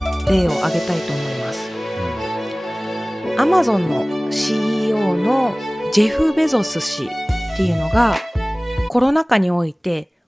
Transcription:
Already playing: 808-style bass D2, grand piano D3 A3 F#4, string section D3 D4 A4 F#5, violin section D6
0.06 synth pluck E5, closed hi-hat
0.13 closed hi-hat
0.20 closed hi-hat
0.27 808-style bass D2, synth pluck D5, violin section F#6, kick, closed hi-hat
0.34 closed hi-hat
0.41 closed hi-hat
0.46 string section A2 E3 F#4 C#5, grand piano A3 F#4, violin section F#5, downlifter
0.51 grand piano C#5
0.69 violin section E5
0.91 violin section E5
1.54 violin section A4
1.76 violin section B4
2.18 violin section A4
2.40 violin section B4
2.61 violin section A4
3.24 grand piano A3 F#4 C#5, violin section B4
3.67 violin section A4
3.86 string section D2 D3 A4, grand piano D3 A3, violin section E5
3.91 grand piano F#4
4.10 violin section D5
4.31 violin section D5
4.95 violin section A4
5.16 violin section B4
5.59 violin section A4
5.80 violin section B4
6.01 violin section C#5
6.44 violin section D5
7.08 violin section F#5
7.29 808-style bass A1, violin section F#5, kick, crash
7.50 violin section E5
7.61 808-style bass A2
7.71 violin section E5
7.77 808-style bass A1
7.93 808-style bass A1, kick
8.14 clap
8.35 808-style bass A1, violin section A4, kick
8.57 violin section B4
8.78 808-style bass A1, kick

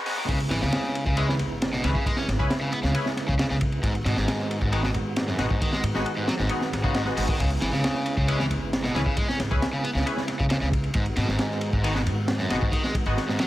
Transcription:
Already playing: tonewheel organ F#3 B3 D#4 G#4
0.06 overdriven electric guitar G#2, synth stab G#3 B3 D#4 F#4, snare, open hi-hat
0.17 overdriven electric guitar D#3, snare
0.28 upright bass C#2, overdriven electric guitar C#3, tonewheel organ C#3 G#3 B3 E4, kick, ride
0.40 ride
0.50 upright bass G#1, overdriven electric guitar E3, snare, ride
0.62 upright bass C#2, overdriven electric guitar C#3, snare
0.72 snare, ride
0.84 snare
0.95 ride
1.06 upright bass C#2, overdriven electric guitar C#3, kick
1.17 overdriven electric guitar G#3, synth stab C#4 E4 G#4 B4, ride
1.29 overdriven electric guitar E3, snare
1.39 upright bass G#1, ride
1.62 snare, ride
1.73 overdriven electric guitar B2, snare
1.84 upright bass C#2, overdriven electric guitar E3, synth stab C#4 E4 G#4 B4, snare, ride
1.95 overdriven electric guitar C#3, kick
2.06 overdriven electric guitar G#3, kick, ride
2.17 overdriven electric guitar C#4, snare
2.28 upright bass G#1, snare, ride
2.39 upright bass C#2, synth stab C#4 E4 G#4 B4, kick
2.50 snare, ride
2.61 overdriven electric guitar C#3
2.72 overdriven electric guitar B3, ride
2.83 upright bass C#2, overdriven electric guitar C#3, snare
2.95 synth stab C#4 E4 G#4 B4, ride
3.06 snare
3.17 snare, ride
3.28 upright bass C#2, overdriven electric guitar C#3, kick
3.39 overdriven electric guitar C#3, snare, ride
3.50 upright bass C#2, overdriven electric guitar C#3, snare
3.61 kick, ride
3.72 ride
3.83 upright bass G#1, overdriven electric guitar G#2, tonewheel organ D#3 F#4, kick, ride
3.95 ride
4.05 upright bass G#2, overdriven electric guitar B2, snare, ride
4.17 upright bass G#1, overdriven electric guitar G#2, snare
4.28 snare, ride
4.39 snare
4.51 ride
4.61 upright bass G#1, overdriven electric guitar G#2, kick
4.72 overdriven electric guitar D#3, synth stab G#3 B3 D#4 F#4, ride
4.83 overdriven electric guitar B2, snare
4.94 upright bass G#2, ride
5.16 snare, ride
5.28 overdriven electric guitar F#2, snare
5.39 upright bass G#1, overdriven electric guitar B2, synth stab G#3 B3 D#4 F#4, snare, ride
5.50 overdriven electric guitar G#2, kick
5.61 overdriven electric guitar D#3, kick, ride
5.72 overdriven electric guitar G#3, snare
5.83 upright bass G#2, ride
5.95 upright bass G#1, synth stab G#3 B3 D#4 F#4, snare
6.06 ride
6.17 overdriven electric guitar G#2
6.27 overdriven electric guitar F#3, snare, ride
6.39 upright bass G#1, overdriven electric guitar G#2, snare
6.49 synth stab G#3 B3 D#4 F#4, ride
6.61 snare
6.72 upright bass G#1, snare, ride
6.84 overdriven electric guitar C#3, synth stab G#3 B3 D#4 F#4, kick
6.94 overdriven electric guitar G#2, snare, ride
7.05 synth stab G#3 B3 D#4 F#4, snare
7.17 upright bass G#1, overdriven electric guitar G#2, synth stab G#3 B3 D#4 F#4, open hi-hat
7.28 overdriven electric guitar D#3, kick
7.39 upright bass C#2, overdriven electric guitar C#3, tonewheel organ C#3 E4, kick, ride
7.50 ride
7.61 upright bass G#1, overdriven electric guitar E3, snare, ride
7.73 upright bass C#2, overdriven electric guitar C#3, snare
7.84 snare, ride
7.94 snare
8.06 ride
8.17 upright bass C#2, overdriven electric guitar C#3, kick
8.28 overdriven electric guitar G#3, synth stab C#4 E4 G#4 B4, ride
8.40 overdriven electric guitar E3, snare
8.50 upright bass G#1, ride
8.73 snare, ride
8.84 overdriven electric guitar B2, snare
8.94 upright bass C#2, overdriven electric guitar E3, synth stab C#4 E4 G#4 B4, snare, ride
9.06 overdriven electric guitar C#3, kick
9.17 overdriven electric guitar G#3, kick, ride
9.28 overdriven electric guitar C#4, snare
9.39 upright bass G#1, snare, ride
9.51 upright bass C#2, synth stab C#4 E4 G#4 B4, kick
9.62 snare, ride
9.73 overdriven electric guitar C#3
9.84 overdriven electric guitar B3, ride
9.95 upright bass C#2, overdriven electric guitar C#3, snare
10.06 synth stab C#4 E4 G#4 B4, ride
10.17 snare
10.28 snare, ride
10.39 upright bass C#2, overdriven electric guitar C#3, kick
10.50 overdriven electric guitar C#3, snare, ride
10.61 upright bass C#2, overdriven electric guitar C#3, snare
10.72 kick, ride
10.84 ride
10.94 upright bass G#1, overdriven electric guitar G#2, tonewheel organ D#3 G#3 B3 F#4, kick, ride
11.06 ride
11.16 upright bass G#2, overdriven electric guitar B2, snare, ride
11.28 upright bass G#1, overdriven electric guitar G#2, snare
11.39 snare, ride
11.51 snare
11.61 ride
11.73 upright bass G#1, overdriven electric guitar G#2, kick
11.83 overdriven electric guitar D#3, synth stab G#3 B3 D#4 F#4, ride
11.95 overdriven electric guitar B2, snare
12.06 upright bass G#2, ride
12.28 snare, ride
12.39 overdriven electric guitar F#2, snare
12.50 upright bass G#1, overdriven electric guitar B2, synth stab G#3 B3 D#4 F#4, snare, ride
12.61 overdriven electric guitar G#2, kick
12.72 overdriven electric guitar D#3, kick, ride
12.83 overdriven electric guitar G#3, snare
12.95 upright bass G#2, kick, ride
13.06 upright bass G#1, synth stab G#3 B3 D#4 F#4, ride
13.17 snare, ride
13.28 overdriven electric guitar G#2, snare
13.39 overdriven electric guitar F#3, snare, ride

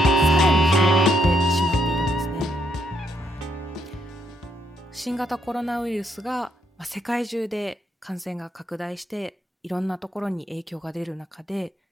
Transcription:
Already playing: horn section C#3 G3 C#4 D#4
0.05 tine electric piano C#4 F4 G4, lead electric guitar G5 A#5, kick, closed hi-hat
0.22 fingered electric bass D#2
0.39 lead electric guitar A#5 C#6, closed hi-hat
0.72 fingered electric bass G2, tine electric piano C#4 F4 G4, lead electric guitar A#5 C#6, closed hi-hat
0.90 tine electric piano C#4 F4 G4
1.06 lead electric guitar A#5, snare, closed hi-hat
1.24 fingered electric bass F2, kick
1.40 open hi-hat
1.73 fingered electric bass A#1, horn section D3 G#3 A#3 D4, tine electric piano C4 D4 G#4, kick, closed hi-hat
2.07 kick, closed hi-hat
2.39 fingered electric bass D2, snare, closed hi-hat
2.74 kick, snare, closed hi-hat
2.91 fingered electric bass A#1
3.07 closed hi-hat
3.40 fingered electric bass D2, tine electric piano C4 D4 G#4, closed hi-hat
3.75 snare, closed hi-hat
3.93 fingered electric bass G#1, kick
4.09 open hi-hat
4.28 snare
4.42 fingered electric bass A#1, tine electric piano C4 D4 F4, kick, closed hi-hat
4.76 tine electric piano C4 D4 G#4, closed hi-hat
5.10 fingered electric bass D2, tine electric piano C4 D4 G#4, lead electric guitar F5, snare, closed hi-hat
5.30 lead electric guitar C#5
5.44 tine electric piano C4 D4 G#4, kick, open hi-hat
5.62 fingered electric bass A#1, lead electric guitar F5, snare
5.77 kick, closed hi-hat
6.10 fingered electric bass D2, tine electric piano C4 D4 G#4, lead electric guitar F5, closed hi-hat
6.29 tine electric piano C4 D4 G4
6.45 snare, closed hi-hat
6.63 fingered electric bass G#1, kick
6.79 closed hi-hat
6.98 snare

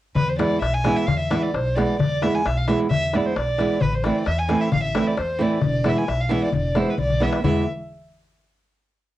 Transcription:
0.16 upright bass E2, violin B4, darbuka dum
0.28 violin C5, darbuka tek
0.39 nylon-string guitar E3 G#3 B3 E4, violin D5, darbuka tek
0.51 darbuka tek
0.61 upright bass B1, violin E5, darbuka tek
0.74 violin G#5
0.84 nylon-string guitar E3 G#3 B3 E4, darbuka tek
0.96 violin E5
1.07 upright bass E2, violin F5, darbuka dum
1.19 violin E5
1.30 nylon-string guitar E3 G#3 B3 E4, darbuka tek
1.42 violin D5, darbuka tek
1.54 upright bass B1, violin C5, darbuka tek
1.75 nylon-string guitar E3 G#3 B3 E4, violin D5, darbuka tek
1.90 darbuka tek
1.99 upright bass E2, violin D5, darbuka dum
2.22 nylon-string guitar E3 G#3 B3 E4, violin E5, darbuka tek
2.34 violin G#5, darbuka tek
2.45 upright bass B1, violin E5, darbuka tek
2.57 violin F5
2.68 nylon-string guitar E3 G#3 B3 E4, violin E5, darbuka tek
2.79 darbuka tek
2.90 upright bass E2, violin E5, darbuka dum
3.03 darbuka tek
3.13 nylon-string guitar E3 G#3 B3 E4, violin D5, darbuka tek
3.26 violin C5
3.36 upright bass B1, violin D5, darbuka tek
3.47 darbuka tek
3.58 nylon-string guitar E3 G#3 B3 E4, darbuka tek
3.81 upright bass A1, violin B4, darbuka dum
3.93 violin C5, darbuka tek
4.04 nylon-string guitar E3 A3 C4 E4, violin D5, darbuka tek
4.26 upright bass E2, violin E5, darbuka tek
4.39 violin G#5
4.48 nylon-string guitar E3 A3 C4 E4, darbuka tek
4.61 violin E5
4.72 upright bass A1, violin F5, darbuka dum
4.83 violin E5, darbuka tek
4.95 nylon-string guitar E3 A3 C4 E4, darbuka tek
5.07 violin D5, darbuka tek
5.17 upright bass E2, violin C5, darbuka tek
5.39 nylon-string guitar E3 A3 C4 E4, violin D5
5.51 darbuka tek
5.61 upright bass E1, darbuka dum
5.66 violin D5
5.73 darbuka tek
5.84 nylon-string guitar E3 G#3 B3 E4, darbuka tek
5.88 violin E5
5.97 violin G#5, darbuka tek
6.08 upright bass B1, violin E5, darbuka tek
6.21 violin F5
6.29 nylon-string guitar E3 G#3 B3 E4, violin E5, darbuka tek
6.44 violin D5
6.52 upright bass E1, violin D5, darbuka dum
6.64 darbuka tek
6.75 nylon-string guitar E3 G#3 B3 E4, violin C5, darbuka tek
6.90 violin B4
6.98 upright bass B1, violin D5, darbuka dum
7.10 darbuka dum
7.20 nylon-string guitar E3 G#3 B3 E4, violin E5, darbuka tek
7.33 darbuka tek
7.44 upright bass E2, nylon-string guitar E3 G#3 B3 E4, violin E5, darbuka dum

